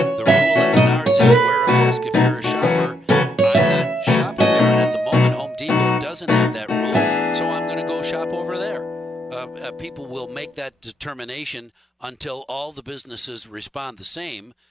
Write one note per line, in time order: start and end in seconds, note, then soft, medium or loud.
0.00 0.28 C#5 medium
0.25 0.36 F#2 medium
0.25 0.37 C#3 medium
0.25 0.37 E3 medium
0.25 0.37 A3 medium
0.25 0.37 C#4 medium
0.25 0.37 F#4 medium
0.25 0.75 E5 medium
0.55 0.73 E3 soft
0.55 0.72 A3 soft
0.55 0.72 C#4 soft
0.55 0.72 F#4 medium
0.72 0.94 B2 medium
0.72 0.94 F#3 medium
0.72 0.94 A3 medium
0.72 0.94 D#4 medium
0.72 0.94 F#4 medium
0.77 0.84 D#5 medium
1.06 1.20 C#5 medium
1.19 1.31 B2 medium
1.19 1.31 F#3 medium
1.19 1.31 A3 medium
1.19 1.31 D#4 medium
1.19 1.31 F#4 medium
1.19 1.86 B4 medium
1.67 1.88 B2 medium
1.67 1.88 F#3 medium
1.67 1.89 A3 medium
1.67 1.89 D#4 medium
1.67 1.89 F#4 medium
1.86 2.12 A4 medium
2.14 2.25 B2 medium
2.14 2.25 F#3 medium
2.14 2.25 A3 medium
2.14 2.25 D#4 medium
2.14 2.26 F#4 medium
2.44 2.62 A3 soft
2.44 2.61 D#4 soft
2.44 2.60 F#4 medium
2.62 2.83 F#2 medium
2.62 2.83 C#3 medium
2.62 2.83 E3 medium
2.62 2.84 A3 medium
2.62 2.84 C#4 medium
2.62 2.84 F#4 medium
3.09 3.20 F#2 medium
3.09 3.21 C#3 medium
3.09 3.21 E3 medium
3.09 3.21 A3 medium
3.09 3.21 C#4 medium
3.09 3.21 F#4 medium
3.09 3.17 A4 medium
3.39 3.54 C#5 medium
3.55 3.79 F#2 medium
3.55 3.79 C#3 medium
3.55 3.80 E3 medium
3.55 3.80 A3 medium
3.55 3.80 C#4 medium
3.55 3.80 F#4 medium
3.55 4.02 E5 medium
4.07 4.19 F#2 medium
4.07 4.19 C#3 medium
4.07 4.19 E3 medium
4.07 4.19 A3 medium
4.07 4.19 C#4 medium
4.07 4.19 F#4 medium
4.38 4.58 E3 soft
4.38 4.58 A3 medium
4.38 4.58 C#4 medium
4.38 4.57 F#4 medium
4.38 6.25 D#5 medium
4.58 4.82 B2 medium
4.58 4.82 F#3 medium
4.58 4.83 A3 medium
4.58 4.83 D#4 medium
4.58 4.83 F#4 medium
5.12 5.25 B2 medium
5.12 5.26 F#3 medium
5.12 5.26 A3 medium
5.12 5.26 D#4 medium
5.12 5.26 F#4 medium
5.68 5.95 B2 medium
5.68 5.96 F#3 medium
5.68 5.96 A3 medium
5.68 5.96 D#4 medium
5.68 5.96 F#4 medium
6.28 6.44 B2 medium
6.28 6.44 F#3 medium
6.28 6.44 A3 medium
6.28 6.44 D#4 medium
6.28 6.44 F#4 medium
6.68 6.93 A3 soft
6.68 6.93 D#4 soft
6.68 6.92 F#4 soft
6.92 10.47 E3 medium
6.92 10.49 B3 medium
6.92 10.50 D4 medium
6.92 10.51 G#4 medium
6.92 10.46 E5 medium